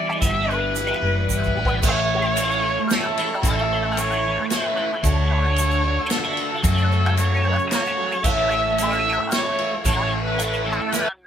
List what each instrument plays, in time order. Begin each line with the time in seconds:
Already playing: overdriven electric guitar E3 G3 B3, twelve-string acoustic guitar G3 B3 E4, viola D5
0.21 picked electric bass G1, overdriven electric guitar G2, twelve-string acoustic guitar D3 E3 G3 B3 E4, viola E5, kick, closed hi-hat, shaker
0.49 overdriven electric guitar G3, viola B4, shaker
0.75 overdriven electric guitar E3, twelve-string acoustic guitar G3 B3 E4, closed hi-hat, shaker
1.01 picked electric bass F#1, twelve-string acoustic guitar E3 B3 E4, overdriven electric guitar G3
1.28 picked electric bass G1, overdriven electric guitar E3, twelve-string acoustic guitar G3 B3 E4, viola B4, kick, shaker
1.43 kick, shaker
1.55 picked electric bass A1, overdriven electric guitar B3
1.65 kick
1.81 picked electric bass A1, overdriven electric guitar A2 E3 A3 C#4 E4, tonewheel organ A4 E5 C#6, viola C#5, kick, crash, shaker
2.23 overdriven electric guitar A3 C#4 E4
2.37 overdriven electric guitar A2 E3 A3 C#4 E4, ride, shaker
2.51 shaker
2.64 overdriven electric guitar E3 A3 C#4 E4
2.78 muted overdriven electric guitar stroke
2.90 twelve-string acoustic guitar E3 A3 C#4 E4, viola A4, snare, ride, shaker
3.04 overdriven electric guitar A3 C#4 E4
3.17 overdriven electric guitar E3 A3 C#4 E4, ride
3.31 muted overdriven electric guitar stroke
3.42 picked electric bass A1, overdriven electric guitar A2 E3 A3 C#4 E4, viola A4, kick, ride, shaker
3.84 overdriven electric guitar A3 C#4 E4
3.97 overdriven electric guitar A2 E3 A3 C#4 E4, viola C#5, ride, shaker
4.11 shaker
4.24 overdriven electric guitar E3 A3 C#4 E4
4.39 muted overdriven electric guitar stroke
4.50 twelve-string acoustic guitar E3 A3 C#4 E4, viola B4, snare, ride, shaker
4.64 overdriven electric guitar A3 C#4 E4
4.78 overdriven electric guitar E3 A3 C#4 E4
4.91 muted overdriven electric guitar stroke
5.03 picked electric bass D2, overdriven electric guitar D3 A3 D4 F#4, tonewheel organ A4 F#5 A5, viola C#5, kick, ride, shaker
5.44 overdriven electric guitar A3 D4 F#4
5.56 overdriven electric guitar D3 A3 D4 F#4, ride, shaker
5.71 shaker
5.83 overdriven electric guitar D3 A3, twelve-string acoustic guitar F#4
5.87 overdriven electric guitar D4 F#4
5.99 muted overdriven electric guitar stroke
6.09 twelve-string acoustic guitar D3 A3 D4 F#4, viola A4, snare, ride, shaker
6.24 overdriven electric guitar A3 D4 F#4
6.37 overdriven electric guitar D3 A3 D4 F#4, ride
6.52 muted overdriven electric guitar stroke
6.62 picked electric bass F#2, overdriven electric guitar F#2 C#3 F#3 A3, viola A4, tonewheel organ F#5 C#6, kick, ride, shaker
6.67 overdriven electric guitar C#4 F#4
6.78 shaker
6.92 shaker
7.04 overdriven electric guitar F#3 A3 C#4 F#4
7.17 overdriven electric guitar F#2 C#3 F#3 A3 C#4 F#4, viola C#5, ride, shaker
7.43 overdriven electric guitar F#3 A3 C#4, twelve-string acoustic guitar F#4
7.47 overdriven electric guitar F#4
7.59 muted overdriven electric guitar stroke, shaker
7.70 twelve-string acoustic guitar F#3 A3 C#4 F#4, viola C#5, snare, ride, shaker
7.85 overdriven electric guitar F#3 A3 C#4 F#4, shaker
7.96 overdriven electric guitar F#3, twelve-string acoustic guitar F#4
8.00 overdriven electric guitar A3 C#4 F#4
8.12 muted overdriven electric guitar stroke, shaker
8.23 picked electric bass A1, overdriven electric guitar A2 E3, twelve-string acoustic guitar E4, tonewheel organ A4 E5, viola E5, kick, crash, shaker
8.28 overdriven electric guitar A3 C#4 A4
8.67 overdriven electric guitar A3 C#4 A4
8.78 overdriven electric guitar A2 E3 A3 C#4, twelve-string acoustic guitar E4, viola E5, ride, shaker
8.82 overdriven electric guitar A4
8.92 shaker
9.05 overdriven electric guitar E3 A3 C#4, twelve-string acoustic guitar E4
9.09 overdriven electric guitar A4
9.20 muted overdriven electric guitar stroke
9.31 twelve-string acoustic guitar E3 A3 C#4 E4, viola C#5, snare, ride, shaker
9.46 overdriven electric guitar A3 C#4 A4
9.59 overdriven electric guitar E3 A3 C#4 A4, ride
9.74 muted overdriven electric guitar stroke
9.85 picked electric bass A1, overdriven electric guitar A2 E3 A3 C#4 A4, twelve-string acoustic guitar E4, viola C#5, kick, ride, shaker
10.23 overdriven electric guitar C#4 A4, viola B4
10.29 overdriven electric guitar A3
10.39 overdriven electric guitar A2 E3 A3 C#4 A4, twelve-string acoustic guitar E4, ride, shaker
10.53 shaker
10.64 overdriven electric guitar E3 A3 C#4, twelve-string acoustic guitar E4, viola A4
10.68 overdriven electric guitar A4
10.80 muted overdriven electric guitar stroke
10.91 twelve-string acoustic guitar E3 A3 C#4 E4, viola B4, snare, ride, shaker
11.05 overdriven electric guitar A4